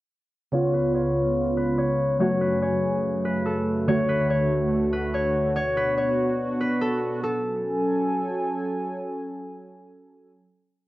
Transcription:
0.51 analog synth pad C#2 C#3 B3 F4, synth keys C#3 B3 F4, harp C#5
0.73 harp B4
0.94 harp C#5
1.57 harp B4
1.78 harp C#5
2.19 analog synth pad F#2 C#3 A3 G#5, synth keys F#3 A3 F#4, harp C#5
2.41 harp B4
2.62 harp C#5
3.25 harp B4
3.46 harp A4
3.87 analog synth pad D2 D3 F#4, synth keys D3 A3 F#4, harp C#5
4.09 harp B4
4.30 harp C#5
4.93 harp B4
5.14 harp C#5
5.56 analog synth pad B2 B3 D4, harp C#5
5.77 harp B4
5.98 harp C#5
6.61 harp B4
6.82 harp A4
7.24 analog synth pad F#3 C#4 A4 G#5, harp A4

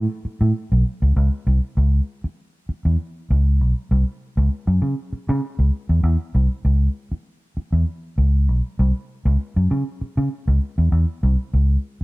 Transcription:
0.25 muted fingered electric bass stroke
0.41 fingered electric bass A2
0.72 fingered electric bass B1
1.02 fingered electric bass C#2
1.16 fingered electric bass C#2
1.47 fingered electric bass C2
1.77 fingered electric bass C#2
2.24 muted fingered electric bass stroke
2.69 muted fingered electric bass stroke
2.85 fingered electric bass E2
3.30 fingered electric bass C#2
3.61 fingered electric bass B1
3.91 fingered electric bass C2
4.37 fingered electric bass C#2
4.67 fingered electric bass F#2
4.82 fingered electric bass C#3
5.13 muted fingered electric bass stroke
5.29 fingered electric bass C#3
5.59 fingered electric bass C#2
5.89 fingered electric bass E2
6.03 fingered electric bass E2
6.35 fingered electric bass C2
6.65 fingered electric bass C#2
7.12 muted fingered electric bass stroke
7.57 muted fingered electric bass stroke
7.73 fingered electric bass E2
8.18 fingered electric bass C#2
8.48 fingered electric bass B1
8.79 fingered electric bass C2
9.25 fingered electric bass C#2
9.56 fingered electric bass F#2
9.71 fingered electric bass C#3
10.01 muted fingered electric bass stroke
10.17 fingered electric bass C#3
10.48 fingered electric bass C#2
10.78 fingered electric bass E2
10.92 fingered electric bass E2
11.23 fingered electric bass C2
11.54 fingered electric bass C#2

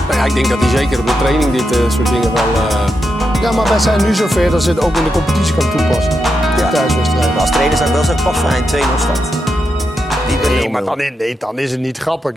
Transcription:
Already playing: analog synth pad C#3 G#3 E4 F#4, kora G#3 A#3 F#4
0.12 analog synth bass C#2, kora G#3, djembe tone, cabasa
0.30 open hi-hat, cabasa
0.44 kora G#3, open hi-hat, cabasa
0.61 analog synth bass C#2, kora F#4, open hi-hat, djembe tone, djembe bass, low conga, cabasa
0.76 kick, cabasa
0.94 open hi-hat, cabasa
1.08 analog synth bass G#1, kora B3, clap, open hi-hat, cabasa
1.27 djembe slap, cabasa
1.40 djembe tone, low conga, cabasa
1.58 kora G#3, open hi-hat, djembe slap, cabasa
1.73 analog synth bass C#2, kora G#3, open hi-hat, cabasa
1.92 cabasa
2.05 kora B3, djembe tone, cabasa
2.23 analog synth bass G#1, kick, open hi-hat, low conga, cabasa
2.38 clap, open hi-hat, cabasa
2.55 kora B3, open hi-hat, djembe bass, cabasa
2.70 analog synth bass C#2, kora B3, cabasa
2.88 kick, open hi-hat, djembe slap, djembe bass, cabasa
3.02 kora G#3, open hi-hat, djembe slap, low conga, cabasa
3.20 analog synth bass G#1, kora B3, clap, open hi-hat, cabasa
3.35 kora F#3, kick, djembe tone, cabasa
3.52 open hi-hat, cabasa
3.67 analog synth bass C#2, clap, open hi-hat, cabasa
3.84 kora D#4, djembe tone, low conga, cabasa
3.99 djembe slap, cabasa
4.17 kora G#4, open hi-hat, cabasa
4.31 analog synth bass D#2, analog synth pad D#3, kora G#3, synth texture D#5, kick, open hi-hat, cabasa
4.49 low conga, cabasa
4.64 analog synth pad A#3, djembe tone, cabasa
4.82 analog synth bass D#1, kora F#4, kick, open hi-hat, cabasa
4.96 kamancheh C#5, clap, open hi-hat, cabasa
5.00 analog synth pad F#4
5.14 open hi-hat, djembe bass, cabasa
5.28 analog synth bass D#2, kora G#3, djembe tone, low conga, cabasa
5.46 analog synth pad D#4, open hi-hat, cabasa
5.60 kora G#3, kamancheh D#5, open hi-hat, cabasa
5.78 analog synth bass D#2, kora F#4, open hi-hat, djembe tone, djembe bass, cabasa
5.93 kick, cabasa
6.11 open hi-hat, low conga, cabasa
6.19 kamancheh F#5
6.25 analog synth bass A#1, kora A#3, kamancheh D#5, clap, open hi-hat, cabasa
6.43 kora D#4, djembe slap, cabasa
6.51 kamancheh G#5
6.57 kamancheh F#5, djembe tone, cabasa
6.75 kora G#3, open hi-hat, djembe slap, cabasa
6.89 analog synth bass D#2, kora G#3, open hi-hat, low conga, cabasa
7.08 cabasa
7.21 kora A#3, djembe tone, cabasa
7.40 analog synth bass D#1, kick, open hi-hat, cabasa
7.54 clap, open hi-hat, cabasa
7.72 kora A#3, open hi-hat, djembe bass, low conga, cabasa
7.86 analog synth bass D#2, kora A#3, cabasa
8.04 kick, open hi-hat, djembe slap, djembe bass, cabasa
8.18 kora G#3, open hi-hat, djembe slap, cabasa
8.36 analog synth bass D#2, kora A#3, clap, open hi-hat, cabasa
8.50 kora G#4, kick, djembe tone, low conga, cabasa
8.68 open hi-hat, cabasa
8.82 analog synth bass A#1, clap, open hi-hat, cabasa
9.01 kora A#3, cabasa
9.15 djembe slap, cabasa
9.33 open hi-hat, low conga, cabasa
9.47 analog synth bass C#2, analog synth pad C#3, kora G#3, kick, open hi-hat, cabasa
9.65 cabasa
9.80 analog synth pad G#3, djembe tone, cabasa
9.97 analog synth bass G#1, kora F#4, kick, open hi-hat, cabasa
10.12 kamancheh B4, clap, open hi-hat, low conga, cabasa
10.29 open hi-hat, djembe bass, cabasa
10.44 analog synth bass C#2, kora G#3, djembe tone, cabasa
10.62 open hi-hat

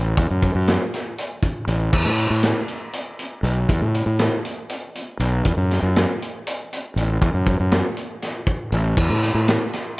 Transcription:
Already playing: fingered electric bass A1
0.17 fingered electric bass E2, kick, closed hi-hat
0.30 fingered electric bass F#2
0.43 kick, closed hi-hat
0.55 fingered electric bass F#2
0.68 snare, closed hi-hat
0.94 snare, closed hi-hat
1.18 closed hi-hat
1.43 kick, closed hi-hat
1.67 fingered electric bass A1, closed hi-hat
1.93 fingered electric bass E2, kick, crash
2.05 fingered electric bass A2
2.18 closed hi-hat
2.30 fingered electric bass A2
2.43 snare, closed hi-hat
2.68 closed hi-hat
2.93 closed hi-hat
3.19 closed hi-hat
3.43 fingered electric bass B1, closed hi-hat
3.69 fingered electric bass E2, kick, closed hi-hat
3.82 fingered electric bass A2
3.94 closed hi-hat
4.06 fingered electric bass A2
4.19 snare, closed hi-hat
4.45 closed hi-hat
4.69 closed hi-hat
4.95 closed hi-hat
5.19 fingered electric bass B1, closed hi-hat
5.45 fingered electric bass E2, kick, closed hi-hat
5.57 fingered electric bass F#2
5.71 snare, closed hi-hat
5.82 fingered electric bass F#2
5.96 snare, closed hi-hat
6.22 closed hi-hat
6.47 closed hi-hat
6.73 closed hi-hat
6.96 fingered electric bass A1, closed hi-hat
7.21 fingered electric bass E2, kick, closed hi-hat
7.34 fingered electric bass F#2
7.46 kick, closed hi-hat
7.60 fingered electric bass F#2
7.72 snare, closed hi-hat
7.97 closed hi-hat
8.22 snare, closed hi-hat
8.46 kick, closed hi-hat
8.72 fingered electric bass A1, closed hi-hat
8.97 fingered electric bass E2, kick, crash
9.10 fingered electric bass A2
9.23 snare, closed hi-hat
9.34 fingered electric bass A2
9.48 snare, closed hi-hat
9.73 snare, closed hi-hat

